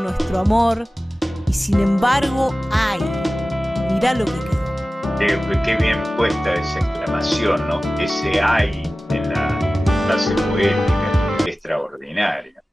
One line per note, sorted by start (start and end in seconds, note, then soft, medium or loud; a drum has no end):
0.00 0.46 B3 medium
0.08 0.17 E1 medium
0.08 closed hi-hat soft
0.20 0.39 E1 medium
0.20 snare medium
0.20 closed hi-hat medium
0.34 closed hi-hat medium
0.46 0.74 E1 medium
0.46 kick medium
0.46 closed hi-hat medium
0.60 closed hi-hat soft
0.71 closed hi-hat medium
0.85 closed hi-hat soft
0.96 1.15 E1 medium
0.96 closed hi-hat medium
1.11 closed hi-hat soft
1.22 1.40 E1 medium
1.22 snare medium
1.22 closed hi-hat medium
1.36 closed hi-hat soft
1.47 1.84 C2 medium
1.47 kick medium
1.47 closed hi-hat medium
1.61 closed hi-hat soft
1.72 2.69 E3 medium
1.72 2.69 G3 medium
1.72 2.70 C4 medium
1.72 1.97 C4 medium
1.72 2.70 E4 medium
1.72 kick loud
1.72 closed hi-hat medium
1.86 closed hi-hat soft
1.98 2.26 C4 medium
1.98 closed hi-hat medium
2.12 2.20 C2 medium
2.12 closed hi-hat soft
2.23 2.42 C2 medium
2.23 2.50 B3 medium
2.23 snare medium
2.23 closed hi-hat medium
2.37 closed hi-hat soft
2.49 2.77 C2 medium
2.49 2.73 C4 medium
2.49 closed hi-hat medium
2.63 closed hi-hat soft
2.74 2.99 C4 medium
2.74 kick medium
2.74 closed hi-hat medium
2.88 closed hi-hat soft
2.99 3.18 C2 medium
2.99 3.72 E3 medium
2.99 3.72 G3 medium
2.99 3.73 C4 medium
2.99 3.47 E4 medium
2.99 3.73 E4 medium
2.99 closed hi-hat medium
3.14 closed hi-hat soft
3.25 3.44 C2 medium
3.25 snare loud
3.25 closed hi-hat medium
3.39 closed hi-hat soft
3.50 3.69 C2 medium
3.50 4.04 E4 medium
3.50 closed hi-hat medium
3.64 closed hi-hat soft
3.76 3.94 C2 medium
3.76 4.73 E3 medium
3.76 4.73 G3 medium
3.76 4.73 C4 medium
3.76 4.73 E4 medium
3.76 closed hi-hat medium
3.90 closed hi-hat medium
4.01 4.28 C4 medium
4.01 closed hi-hat medium
4.15 4.24 C2 medium
4.15 closed hi-hat soft
4.27 4.45 C2 medium
4.27 5.05 C4 medium
4.27 snare medium
4.27 closed hi-hat medium
4.41 closed hi-hat medium
4.52 4.81 C2 medium
4.52 kick medium
4.52 closed hi-hat medium
4.66 closed hi-hat soft
4.78 closed hi-hat medium
4.92 closed hi-hat soft
5.03 5.22 C2 medium
5.03 5.76 E3 medium
5.03 5.76 G3 medium
5.03 5.76 C4 medium
5.03 5.31 D4 medium
5.03 5.10 D#4 medium
5.03 closed hi-hat medium
5.10 5.79 E4 medium
5.17 closed hi-hat soft
5.29 5.47 C2 medium
5.29 5.82 E4 medium
5.29 snare medium
5.29 closed hi-hat medium
5.43 closed hi-hat soft
5.54 5.72 C2 medium
5.54 kick medium
5.54 closed hi-hat medium
5.68 closed hi-hat soft
5.79 5.98 D2 medium
5.79 6.76 F#3 medium
5.79 6.76 A3 medium
5.79 6.77 D4 medium
5.79 6.33 D4 loud
5.79 6.77 E4 medium
5.79 kick loud
5.79 closed hi-hat medium
5.93 closed hi-hat medium
6.05 closed hi-hat medium
6.19 6.27 D2 medium
6.19 closed hi-hat soft
6.30 6.49 D2 medium
6.30 6.84 F#4 loud
6.30 snare medium
6.30 closed hi-hat medium
6.44 closed hi-hat medium
6.56 6.84 D2 medium
6.56 closed hi-hat medium
6.70 closed hi-hat soft
6.81 7.07 E4 loud
6.81 kick medium
6.81 closed hi-hat medium
6.95 closed hi-hat soft
7.06 7.25 D2 medium
7.06 7.79 F#3 medium
7.06 7.79 A3 medium
7.06 7.79 D4 medium
7.06 7.55 D4 medium
7.06 7.80 E4 medium
7.06 closed hi-hat medium
7.21 closed hi-hat soft
7.32 7.51 D2 medium
7.32 snare loud
7.32 closed hi-hat medium
7.46 closed hi-hat soft
7.57 7.76 D2 medium
7.57 7.82 D4 medium
7.57 closed hi-hat medium
7.71 closed hi-hat soft
7.82 8.01 D2 medium
7.82 8.79 F#3 medium
7.82 8.80 A3 medium
7.82 8.80 D4 medium
7.82 8.80 E4 medium
7.82 8.07 E4 loud
7.82 closed hi-hat medium
7.97 closed hi-hat medium
8.08 8.56 F#4 medium
8.08 closed hi-hat medium
8.22 8.31 D2 medium
8.22 closed hi-hat medium
8.34 8.52 D2 medium
8.34 snare medium
8.34 closed hi-hat medium
8.48 closed hi-hat medium
8.59 8.88 D2 medium
8.59 kick medium
8.59 closed hi-hat medium
8.73 closed hi-hat soft
8.85 closed hi-hat medium
8.85 high tom medium
8.99 closed hi-hat soft
9.10 9.29 D2 medium
9.10 9.82 F#3 medium
9.10 9.83 A3 medium
9.10 9.83 D4 medium
9.10 9.83 E4 medium
9.10 closed hi-hat medium
9.10 mid tom medium
9.25 closed hi-hat soft
9.35 9.54 D2 loud
9.35 9.60 F#4 loud
9.35 closed hi-hat medium
9.35 mid tom medium
9.50 closed hi-hat soft
9.50 mid tom medium
9.61 9.80 D2 medium
9.61 9.73 E4 medium
9.61 closed hi-hat medium
9.61 floor tom medium
9.75 closed hi-hat soft
9.75 floor tom medium
9.86 10.05 G1 loud
9.86 10.23 G3 medium
9.86 10.24 A3 medium
9.86 11.46 A3 medium
9.86 10.24 B3 medium
9.86 10.24 D4 medium
9.86 10.11 D4 loud
9.86 10.24 G4 medium
9.86 11.46 A4 medium
9.86 11.46 D5 medium
9.86 11.46 G5 medium
9.86 11.46 B5 loud
9.86 kick loud
9.86 closed hi-hat loud
9.86 crash loud
10.12 10.62 D4 medium
10.12 10.24 D4 loud
10.12 closed hi-hat medium
10.25 10.34 G1 medium
10.25 10.73 G3 medium
10.25 10.74 A3 medium
10.25 10.74 B3 medium
10.25 10.74 D4 medium
10.25 10.74 G4 medium
10.37 10.56 G1 loud
10.37 10.49 B3 medium
10.37 11.12 G4 medium
10.37 snare loud
10.37 closed hi-hat medium
10.37 tambourine medium
10.63 10.81 G2 loud
10.63 10.90 B3 loud
10.63 11.46 D4 medium
10.63 closed hi-hat medium
10.77 11.46 G3 medium
10.77 11.46 A3 medium
10.77 11.46 D4 medium
10.77 11.46 G4 medium
10.77 11.46 B4 medium
10.88 11.06 G1 loud
10.88 11.30 D4 loud
10.88 11.39 B4 medium
10.88 kick loud
10.88 closed hi-hat medium
11.14 11.32 G1 loud
11.14 11.46 G4 medium
11.14 kick loud
11.14 closed hi-hat medium
11.28 11.46 C4 loud
11.39 11.46 G1 loud
11.39 11.46 B4 medium
11.39 snare loud
11.39 closed hi-hat medium
11.39 tambourine medium